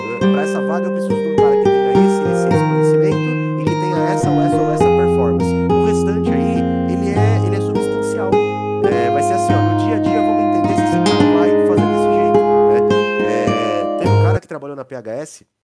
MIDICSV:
0, 0, Header, 1, 2, 480
1, 0, Start_track
1, 0, Tempo, 572519
1, 190, Time_signature, 4, 2, 24, 8
1, 4507, Tempo, 588235
1, 7867, Tempo, 568720
1, 11981, End_track
2, 0, Start_track
2, 0, Title_t, "Steel-string acoustic guitar"
2, 0, Program_c, 0, 25
2, 0, Note_on_c, 0, 55, 68
2, 0, Note_on_c, 0, 72, 88
2, 164, Note_off_c, 0, 55, 0
2, 167, Note_off_c, 0, 72, 0
2, 177, Note_on_c, 0, 72, 88
2, 190, Note_on_c, 0, 55, 65
2, 919, Note_off_c, 0, 72, 0
2, 922, Note_on_c, 0, 70, 88
2, 1156, Note_on_c, 0, 68, 97
2, 1382, Note_off_c, 0, 68, 0
2, 1386, Note_on_c, 0, 67, 93
2, 1623, Note_off_c, 0, 70, 0
2, 1633, Note_on_c, 0, 70, 104
2, 1636, Note_off_c, 0, 55, 0
2, 1646, Note_on_c, 0, 55, 62
2, 1885, Note_off_c, 0, 55, 0
2, 1888, Note_on_c, 0, 53, 63
2, 2092, Note_off_c, 0, 70, 0
2, 2102, Note_on_c, 0, 70, 95
2, 2115, Note_off_c, 0, 67, 0
2, 2125, Note_off_c, 0, 53, 0
2, 2127, Note_on_c, 0, 51, 66
2, 2585, Note_off_c, 0, 70, 0
2, 2611, Note_on_c, 0, 72, 92
2, 3070, Note_off_c, 0, 72, 0
2, 3074, Note_on_c, 0, 70, 93
2, 3319, Note_on_c, 0, 63, 42
2, 3324, Note_on_c, 0, 65, 43
2, 3540, Note_off_c, 0, 51, 0
2, 3540, Note_off_c, 0, 65, 0
2, 3544, Note_on_c, 0, 50, 54
2, 3547, Note_off_c, 0, 70, 0
2, 3550, Note_on_c, 0, 65, 77
2, 3784, Note_off_c, 0, 50, 0
2, 3790, Note_on_c, 0, 51, 58
2, 4001, Note_off_c, 0, 63, 0
2, 4024, Note_off_c, 0, 65, 0
2, 4026, Note_on_c, 0, 41, 67
2, 4027, Note_off_c, 0, 51, 0
2, 4027, Note_on_c, 0, 68, 84
2, 4506, Note_off_c, 0, 68, 0
2, 4524, Note_on_c, 0, 70, 83
2, 4752, Note_off_c, 0, 70, 0
2, 4767, Note_on_c, 0, 68, 66
2, 5228, Note_on_c, 0, 58, 40
2, 5233, Note_on_c, 0, 60, 41
2, 5460, Note_off_c, 0, 60, 0
2, 5470, Note_on_c, 0, 60, 45
2, 5955, Note_off_c, 0, 41, 0
2, 5958, Note_on_c, 0, 44, 70
2, 5959, Note_off_c, 0, 58, 0
2, 5960, Note_off_c, 0, 68, 0
2, 5969, Note_on_c, 0, 68, 77
2, 6443, Note_off_c, 0, 68, 0
2, 6446, Note_on_c, 0, 70, 90
2, 6909, Note_off_c, 0, 70, 0
2, 6912, Note_on_c, 0, 68, 90
2, 7328, Note_off_c, 0, 68, 0
2, 7331, Note_on_c, 0, 67, 62
2, 7391, Note_off_c, 0, 67, 0
2, 7395, Note_on_c, 0, 65, 81
2, 7856, Note_off_c, 0, 44, 0
2, 7859, Note_on_c, 0, 44, 66
2, 7865, Note_off_c, 0, 60, 0
2, 7868, Note_on_c, 0, 63, 87
2, 8226, Note_off_c, 0, 65, 0
2, 8345, Note_on_c, 0, 65, 78
2, 8827, Note_off_c, 0, 63, 0
2, 8835, Note_on_c, 0, 63, 87
2, 8871, Note_off_c, 0, 65, 0
2, 8881, Note_on_c, 0, 65, 72
2, 8940, Note_off_c, 0, 63, 0
2, 8950, Note_on_c, 0, 63, 90
2, 9073, Note_on_c, 0, 53, 50
2, 9187, Note_off_c, 0, 53, 0
2, 9187, Note_on_c, 0, 56, 41
2, 9231, Note_off_c, 0, 63, 0
2, 9241, Note_on_c, 0, 63, 63
2, 9307, Note_on_c, 0, 62, 95
2, 9418, Note_off_c, 0, 65, 0
2, 9779, Note_off_c, 0, 56, 0
2, 9780, Note_off_c, 0, 63, 0
2, 9784, Note_off_c, 0, 62, 0
2, 9789, Note_on_c, 0, 56, 75
2, 9796, Note_on_c, 0, 65, 86
2, 10272, Note_on_c, 0, 68, 88
2, 10741, Note_off_c, 0, 65, 0
2, 10745, Note_on_c, 0, 72, 115
2, 10813, Note_off_c, 0, 44, 0
2, 10989, Note_off_c, 0, 68, 0
2, 10989, Note_on_c, 0, 63, 44
2, 10992, Note_on_c, 0, 65, 48
2, 11221, Note_off_c, 0, 72, 0
2, 11224, Note_on_c, 0, 74, 99
2, 11678, Note_off_c, 0, 63, 0
2, 11680, Note_off_c, 0, 65, 0
2, 11681, Note_off_c, 0, 56, 0
2, 11703, Note_on_c, 0, 44, 71
2, 11705, Note_off_c, 0, 74, 0
2, 11718, Note_on_c, 0, 70, 102
2, 11981, Note_off_c, 0, 44, 0
2, 11981, Note_off_c, 0, 70, 0
2, 11981, End_track
0, 0, End_of_file